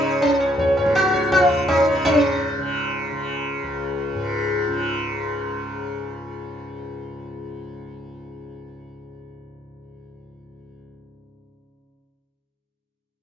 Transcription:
Already playing: tanpura C#2 G#2 C#3, sitar D#4
0.02 sitar C#5, tabla na
0.21 tanpura C#2, sitar C#4, tabla tin
0.40 sitar C#5, tabla na
0.58 sitar C#5, tabla tin, tabla ge
0.77 tanpura G#2, sitar C#5, tabla na
0.86 tabla ke
0.95 sitar F#4, tabla te
1.05 tabla te
1.14 sitar C#5, tabla ke
1.23 tabla te
1.31 tanpura C#3, sitar F4, tabla na, tabla ge
1.51 tabla ge
1.68 sitar D#4, tabla na, tabla ge
1.83 tanpura C#3, tabla te
1.88 sitar C#5
2.05 tanpura G#2, sitar C#4, tabla na, tabla ge
2.59 tanpura C#3
3.12 tanpura C#3
3.63 tanpura C#2
4.15 tanpura G#2
4.68 tanpura C#3

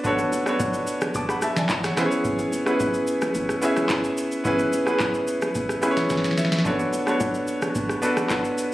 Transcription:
Already playing: grand piano B3 D4 F#4 A4 B4 D5
0.04 grand piano B3 D4 F#4 A4 C#5, kick, low conga, shaker
0.19 low bongo, shaker
0.32 high bongo, shaker
0.46 grand piano B3 D4 F#4 A4 C#5, cross-stick, shaker
0.60 kick, high bongo, low conga, shaker
0.74 high bongo, shaker
0.87 shaker
1.01 cross-stick, low bongo, shaker
1.14 grand piano A5 D6, kick, low conga, shaker
1.29 grand piano F#5 B5, cross-stick, shaker
1.42 grand piano E5 A5, cross-stick, shaker
1.56 grand piano D5 G#5, snare, low bongo, shaker
1.69 kick, clap, high bongo, shaker
1.84 grand piano C#5 F#5, cross-stick, snare, shaker
1.96 grand piano B3 C#4 E4 G#4 C5, cross-stick, snare, shaker
2.06 grand piano C#5
2.11 shaker
2.25 kick, low conga, shaker
2.39 low bongo, shaker
2.52 high bongo, shaker
2.66 grand piano B3 C#4 E4 G#4 B4, cross-stick, shaker
2.80 kick, high bongo, low conga, shaker
2.94 high bongo, shaker
3.07 shaker
3.22 cross-stick, low bongo, shaker
3.35 kick, low conga, shaker
3.49 cross-stick, shaker
3.62 grand piano B3 C#4 E4 G#4 E5, shaker
3.77 cross-stick, low bongo, shaker
3.89 kick, clap, high bongo, shaker
4.04 shaker
4.18 shaker
4.32 shaker
4.44 grand piano B3 C#4 E4 G#4 B4, kick, low conga, shaker
4.59 low bongo, shaker
4.73 high bongo, shaker
4.86 grand piano B3 C#4 E4 G#4 B4, cross-stick, shaker
5.00 kick, clap, high bongo, low conga, shaker
5.14 high bongo, shaker
5.28 shaker
5.42 cross-stick, low bongo, shaker
5.55 kick, low conga, shaker
5.69 cross-stick, shaker
5.81 grand piano B3 C#4 E4 G#4 B4 B5, cross-stick, shaker
5.91 grand piano C#5
5.97 snare, low bongo, shaker
6.10 grand piano G#5, kick, snare, high bongo, shaker
6.17 snare
6.24 snare, shaker
6.31 snare
6.38 grand piano E5, snare, shaker
6.45 snare
6.52 snare, shaker
6.59 snare
6.64 grand piano B3 D4 F#4 A4 C#5, kick, low conga, shaker
6.79 low bongo, shaker
6.93 high bongo, shaker
7.06 grand piano B3 D4 F#4 A4 C#5, cross-stick, shaker
7.20 kick, high bongo, low conga, shaker
7.34 high bongo, shaker
7.48 shaker
7.62 cross-stick, low bongo, shaker
7.75 kick, low conga, shaker
7.89 cross-stick, shaker
8.02 grand piano B3 D4 F#4 A4 B4, shaker
8.17 cross-stick, low bongo, shaker
8.30 kick, clap, high bongo, shaker
8.44 shaker
8.58 shaker

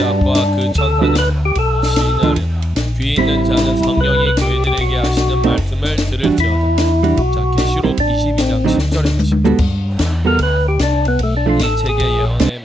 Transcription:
Already playing: tonewheel organ G2 D4, hollow-body jazz guitar G3 D4 F#4 B4
0.21 kick
0.35 snare, hi-hat pedal, ride
0.61 ride
0.75 tonewheel organ D2 A4, kick, ride
1.01 hollow-body jazz guitar G3 D4 F#4 B4, tonewheel organ A4
1.15 tonewheel organ B4, snare, hi-hat pedal, ride
1.45 tonewheel organ G4
1.55 tonewheel organ B1 A4, kick, ride
1.83 snare
1.96 snare, hi-hat pedal, ride
2.21 tonewheel organ D2, hollow-body jazz guitar E3 G#3 D4 F4, ride
2.36 tonewheel organ E2, kick, ride
2.62 ride
2.76 tonewheel organ A#1, snare, hi-hat pedal, ride
3.02 ride
3.16 tonewheel organ A1 E4, hollow-body jazz guitar G3 C4 E4, kick, ride
3.57 snare, hi-hat pedal, ride
3.82 tonewheel organ A1, ride
3.97 tonewheel organ C2 B4, kick
4.27 tonewheel organ B4
4.37 snare, hi-hat pedal, ride
4.41 tonewheel organ G4
4.64 tonewheel organ G4, ride
4.77 tonewheel organ B1 F#4, kick, ride
5.03 snare
5.17 snare, hi-hat pedal, ride
5.43 hollow-body jazz guitar A3 C4 D#4, ride
5.57 tonewheel organ F#1, kick, ride
5.84 snare
5.98 snare, hi-hat pedal, ride
6.23 tonewheel organ F#1, hollow-body jazz guitar E3 G3 D4 F#4, ride
6.38 tonewheel organ E2 E4, kick, ride
6.78 snare, hi-hat pedal, ride
7.03 hollow-body jazz guitar E3 G3 D4 F#4, ride
7.17 tonewheel organ B1 F#4, kick, ride
7.58 snare, hi-hat pedal, ride
7.84 tonewheel organ B1, hollow-body jazz guitar G3 C4 E4
7.98 tonewheel organ A1 D4, kick, ride
8.38 tonewheel organ C4, snare, hi-hat pedal, ride
8.64 hollow-body jazz guitar D3 F#3 C4 D#4
8.77 tonewheel organ D2, snare
8.92 snare
9.05 snare
9.19 hi-hat pedal, high tom
9.32 high tom
9.44 hollow-body jazz guitar G3 B3 F#4 A4, high tom
9.59 tonewheel organ G2, kick, crash
9.99 tonewheel organ E2, kick, snare, hi-hat pedal, ride
10.25 hollow-body jazz guitar G3 B3 F#4 A4, tonewheel organ A#4
10.39 tonewheel organ D2, kick, ride
10.43 tonewheel organ B4
10.68 tonewheel organ G4
10.79 tonewheel organ C2 D4, kick, snare, hi-hat pedal, ride
11.05 tonewheel organ B3, ride
11.19 tonewheel organ B1, kick, ride
11.23 tonewheel organ A3
11.37 tonewheel organ D4
11.46 hollow-body jazz guitar F3 A3 D4, tonewheel organ F4
11.59 tonewheel organ A1 A4, kick, snare, hi-hat pedal, ride
11.86 tonewheel organ G#4, ride
12.00 tonewheel organ A#1, kick, ride
12.40 tonewheel organ C2, hollow-body jazz guitar G#3 C4 D4, kick, snare, hi-hat pedal, ride

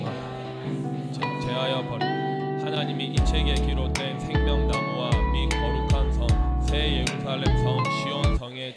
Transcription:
Already playing: nylon-string guitar E3 B3 D4
0.06 nylon-string guitar C3 G4
0.45 nylon-string guitar E4
0.64 tine electric piano D3 G3 B3 C4
0.68 tine electric piano E4
0.84 nylon-string guitar B3
1.21 tine electric piano D3 G3 B3 C4, nylon-string guitar D4, clean electric guitar B4
1.25 tine electric piano F#4
1.44 nylon-string guitar E4
1.62 nylon-string guitar B3
1.99 tine electric piano D3 G3 B3 C4, nylon-string guitar E4, clean electric guitar G4
2.03 tine electric piano D#4
2.10 tine electric piano E4
2.40 nylon-string guitar G4
2.77 tine electric piano D3 G3 B3 C4, nylon-string guitar B3
2.81 tine electric piano E4
3.16 808-style bass B1, nylon-string guitar B2 D4, tine electric piano D3 F#3 A3 C#4, kick, closed hi-hat
3.20 tine electric piano D#4
3.26 tine electric piano E4
3.56 nylon-string guitar A3, closed hi-hat
3.78 808-style bass D2
3.95 nylon-string guitar E3, finger snap, closed hi-hat
4.33 808-style bass B1, tine electric piano D3 F#3 A3 C#4, nylon-string guitar A3, clean electric guitar A4
4.37 tine electric piano F#4
4.73 nylon-string guitar E3, clean electric guitar C#5, closed hi-hat
5.11 808-style bass B1, tine electric piano D3 F#3 A3 C#4, nylon-string guitar A3, clean electric guitar B4, kick, closed hi-hat
5.15 tine electric piano E4
5.51 nylon-string guitar D4, clean electric guitar A4, finger snap, closed hi-hat
5.90 808-style bass B1, nylon-string guitar E3, kick, closed hi-hat
6.29 808-style bass B1, nylon-string guitar B2 D4, kick, closed hi-hat
6.68 nylon-string guitar A3, closed hi-hat
6.87 tine electric piano D3 F#3 A3 C#4
6.92 tine electric piano E4
7.07 nylon-string guitar E3, finger snap, closed hi-hat
7.44 808-style bass B2, tine electric piano D3 F#3 A3 C#4, nylon-string guitar A3, clean electric guitar A4, kick
7.48 tine electric piano E4
7.79 clean electric guitar C5
7.85 nylon-string guitar E3, clean electric guitar C#5, closed hi-hat
8.22 808-style bass B1, tine electric piano D3 F#3 A3 D4, nylon-string guitar A3, clean electric guitar D5, kick, closed hi-hat
8.26 tine electric piano E4

